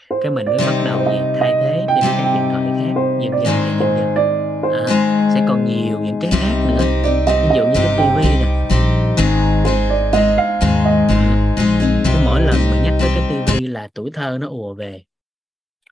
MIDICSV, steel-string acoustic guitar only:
0, 0, Header, 1, 2, 480
1, 0, Start_track
1, 0, Key_signature, -3, "minor"
1, 0, Tempo, 477327
1, 597, Time_signature, 3, 2, 24, 8
1, 13666, End_track
2, 0, Start_track
2, 0, Title_t, "Steel-string acoustic guitar"
2, 0, Program_c, 0, 25
2, 588, Note_on_c, 0, 48, 70
2, 602, Note_on_c, 0, 55, 71
2, 613, Note_on_c, 0, 60, 75
2, 627, Note_on_c, 0, 63, 75
2, 637, Note_on_c, 0, 67, 74
2, 2011, Note_off_c, 0, 48, 0
2, 2023, Note_on_c, 0, 48, 63
2, 2028, Note_off_c, 0, 55, 0
2, 2040, Note_on_c, 0, 55, 65
2, 2050, Note_off_c, 0, 60, 0
2, 2054, Note_on_c, 0, 60, 63
2, 2058, Note_off_c, 0, 67, 0
2, 2061, Note_off_c, 0, 63, 0
2, 2065, Note_on_c, 0, 63, 73
2, 2076, Note_on_c, 0, 67, 64
2, 3467, Note_on_c, 0, 44, 56
2, 3470, Note_off_c, 0, 48, 0
2, 3477, Note_on_c, 0, 51, 67
2, 3479, Note_off_c, 0, 55, 0
2, 3488, Note_on_c, 0, 56, 69
2, 3494, Note_off_c, 0, 60, 0
2, 3497, Note_off_c, 0, 67, 0
2, 3498, Note_on_c, 0, 60, 63
2, 3502, Note_off_c, 0, 63, 0
2, 3506, Note_on_c, 0, 63, 64
2, 3515, Note_on_c, 0, 68, 64
2, 4886, Note_off_c, 0, 44, 0
2, 4898, Note_off_c, 0, 51, 0
2, 4898, Note_on_c, 0, 44, 69
2, 4910, Note_off_c, 0, 56, 0
2, 4911, Note_on_c, 0, 51, 70
2, 4922, Note_on_c, 0, 56, 70
2, 4926, Note_off_c, 0, 60, 0
2, 4930, Note_on_c, 0, 60, 70
2, 4934, Note_off_c, 0, 63, 0
2, 4936, Note_off_c, 0, 68, 0
2, 4938, Note_on_c, 0, 63, 64
2, 4949, Note_on_c, 0, 68, 70
2, 6343, Note_off_c, 0, 51, 0
2, 6346, Note_off_c, 0, 44, 0
2, 6347, Note_on_c, 0, 48, 75
2, 6350, Note_off_c, 0, 60, 0
2, 6353, Note_off_c, 0, 56, 0
2, 6357, Note_off_c, 0, 63, 0
2, 6357, Note_on_c, 0, 55, 78
2, 6362, Note_on_c, 0, 60, 76
2, 6369, Note_on_c, 0, 63, 76
2, 6370, Note_off_c, 0, 68, 0
2, 6374, Note_on_c, 0, 67, 84
2, 6816, Note_off_c, 0, 55, 0
2, 6828, Note_on_c, 0, 55, 57
2, 6831, Note_off_c, 0, 48, 0
2, 6837, Note_off_c, 0, 60, 0
2, 6841, Note_on_c, 0, 60, 53
2, 6844, Note_off_c, 0, 67, 0
2, 6849, Note_off_c, 0, 63, 0
2, 6853, Note_on_c, 0, 63, 56
2, 6862, Note_on_c, 0, 67, 60
2, 7063, Note_off_c, 0, 67, 0
2, 7071, Note_off_c, 0, 55, 0
2, 7075, Note_on_c, 0, 67, 42
2, 7078, Note_off_c, 0, 60, 0
2, 7079, Note_off_c, 0, 63, 0
2, 7091, Note_on_c, 0, 63, 40
2, 7106, Note_on_c, 0, 60, 37
2, 7308, Note_on_c, 0, 55, 57
2, 7309, Note_off_c, 0, 60, 0
2, 7315, Note_off_c, 0, 67, 0
2, 7320, Note_off_c, 0, 63, 0
2, 7321, Note_on_c, 0, 60, 55
2, 7333, Note_on_c, 0, 63, 57
2, 7337, Note_on_c, 0, 67, 61
2, 7782, Note_off_c, 0, 55, 0
2, 7787, Note_on_c, 0, 48, 66
2, 7794, Note_on_c, 0, 55, 67
2, 7795, Note_off_c, 0, 60, 0
2, 7797, Note_off_c, 0, 67, 0
2, 7798, Note_off_c, 0, 63, 0
2, 7799, Note_on_c, 0, 60, 74
2, 7802, Note_on_c, 0, 63, 68
2, 7809, Note_on_c, 0, 67, 80
2, 8257, Note_off_c, 0, 55, 0
2, 8270, Note_off_c, 0, 48, 0
2, 8270, Note_on_c, 0, 55, 53
2, 8274, Note_off_c, 0, 60, 0
2, 8278, Note_on_c, 0, 60, 53
2, 8281, Note_off_c, 0, 67, 0
2, 8284, Note_off_c, 0, 63, 0
2, 8288, Note_on_c, 0, 63, 61
2, 8301, Note_on_c, 0, 67, 57
2, 8732, Note_off_c, 0, 55, 0
2, 8744, Note_on_c, 0, 55, 65
2, 8751, Note_off_c, 0, 60, 0
2, 8755, Note_on_c, 0, 60, 67
2, 8763, Note_off_c, 0, 63, 0
2, 8767, Note_off_c, 0, 67, 0
2, 8767, Note_on_c, 0, 63, 69
2, 8777, Note_on_c, 0, 67, 66
2, 9223, Note_on_c, 0, 44, 73
2, 9228, Note_off_c, 0, 55, 0
2, 9228, Note_on_c, 0, 51, 81
2, 9233, Note_off_c, 0, 60, 0
2, 9235, Note_on_c, 0, 56, 78
2, 9237, Note_on_c, 0, 60, 88
2, 9240, Note_off_c, 0, 63, 0
2, 9240, Note_off_c, 0, 67, 0
2, 9244, Note_on_c, 0, 63, 79
2, 9244, Note_on_c, 0, 68, 86
2, 9691, Note_off_c, 0, 56, 0
2, 9704, Note_on_c, 0, 56, 55
2, 9707, Note_off_c, 0, 44, 0
2, 9710, Note_off_c, 0, 51, 0
2, 9712, Note_off_c, 0, 60, 0
2, 9717, Note_on_c, 0, 60, 56
2, 9718, Note_off_c, 0, 68, 0
2, 9724, Note_off_c, 0, 63, 0
2, 9728, Note_on_c, 0, 63, 62
2, 9738, Note_on_c, 0, 68, 62
2, 10173, Note_off_c, 0, 56, 0
2, 10185, Note_on_c, 0, 56, 57
2, 10192, Note_off_c, 0, 60, 0
2, 10196, Note_on_c, 0, 60, 60
2, 10201, Note_off_c, 0, 63, 0
2, 10205, Note_off_c, 0, 68, 0
2, 10205, Note_on_c, 0, 63, 59
2, 10217, Note_on_c, 0, 68, 55
2, 10664, Note_off_c, 0, 56, 0
2, 10666, Note_on_c, 0, 44, 60
2, 10673, Note_on_c, 0, 51, 73
2, 10676, Note_on_c, 0, 56, 72
2, 10678, Note_off_c, 0, 68, 0
2, 10679, Note_off_c, 0, 60, 0
2, 10680, Note_off_c, 0, 63, 0
2, 10683, Note_on_c, 0, 60, 73
2, 10684, Note_on_c, 0, 63, 78
2, 10690, Note_on_c, 0, 68, 79
2, 11135, Note_off_c, 0, 56, 0
2, 11147, Note_on_c, 0, 56, 53
2, 11149, Note_off_c, 0, 44, 0
2, 11152, Note_off_c, 0, 51, 0
2, 11154, Note_off_c, 0, 60, 0
2, 11158, Note_on_c, 0, 60, 54
2, 11161, Note_off_c, 0, 63, 0
2, 11161, Note_off_c, 0, 68, 0
2, 11165, Note_on_c, 0, 63, 55
2, 11179, Note_on_c, 0, 68, 61
2, 11620, Note_off_c, 0, 56, 0
2, 11632, Note_on_c, 0, 56, 62
2, 11638, Note_off_c, 0, 60, 0
2, 11642, Note_on_c, 0, 60, 65
2, 11645, Note_off_c, 0, 68, 0
2, 11650, Note_off_c, 0, 63, 0
2, 11654, Note_on_c, 0, 63, 65
2, 11664, Note_on_c, 0, 68, 77
2, 11853, Note_off_c, 0, 68, 0
2, 11865, Note_off_c, 0, 63, 0
2, 11865, Note_on_c, 0, 68, 50
2, 11872, Note_off_c, 0, 56, 0
2, 11873, Note_off_c, 0, 60, 0
2, 11877, Note_on_c, 0, 63, 42
2, 11885, Note_on_c, 0, 60, 43
2, 11897, Note_on_c, 0, 56, 41
2, 12108, Note_off_c, 0, 68, 0
2, 12111, Note_off_c, 0, 60, 0
2, 12112, Note_off_c, 0, 56, 0
2, 12112, Note_on_c, 0, 48, 70
2, 12114, Note_off_c, 0, 63, 0
2, 12116, Note_on_c, 0, 55, 71
2, 12123, Note_on_c, 0, 60, 72
2, 12127, Note_on_c, 0, 63, 74
2, 12133, Note_on_c, 0, 67, 82
2, 12573, Note_off_c, 0, 55, 0
2, 12585, Note_on_c, 0, 55, 59
2, 12591, Note_off_c, 0, 60, 0
2, 12592, Note_off_c, 0, 48, 0
2, 12595, Note_on_c, 0, 60, 58
2, 12602, Note_off_c, 0, 63, 0
2, 12603, Note_off_c, 0, 67, 0
2, 12606, Note_on_c, 0, 63, 69
2, 12617, Note_on_c, 0, 67, 64
2, 13053, Note_off_c, 0, 55, 0
2, 13065, Note_on_c, 0, 55, 59
2, 13076, Note_off_c, 0, 60, 0
2, 13080, Note_on_c, 0, 60, 62
2, 13083, Note_off_c, 0, 63, 0
2, 13085, Note_off_c, 0, 67, 0
2, 13087, Note_on_c, 0, 63, 62
2, 13099, Note_on_c, 0, 67, 62
2, 13542, Note_on_c, 0, 44, 69
2, 13548, Note_off_c, 0, 55, 0
2, 13549, Note_on_c, 0, 51, 71
2, 13552, Note_on_c, 0, 56, 81
2, 13555, Note_off_c, 0, 60, 0
2, 13559, Note_off_c, 0, 63, 0
2, 13559, Note_on_c, 0, 60, 80
2, 13563, Note_off_c, 0, 67, 0
2, 13563, Note_on_c, 0, 63, 79
2, 13567, Note_on_c, 0, 68, 88
2, 13666, Note_off_c, 0, 44, 0
2, 13666, Note_off_c, 0, 51, 0
2, 13666, Note_off_c, 0, 56, 0
2, 13666, Note_off_c, 0, 60, 0
2, 13666, Note_off_c, 0, 63, 0
2, 13666, Note_off_c, 0, 68, 0
2, 13666, End_track
0, 0, End_of_file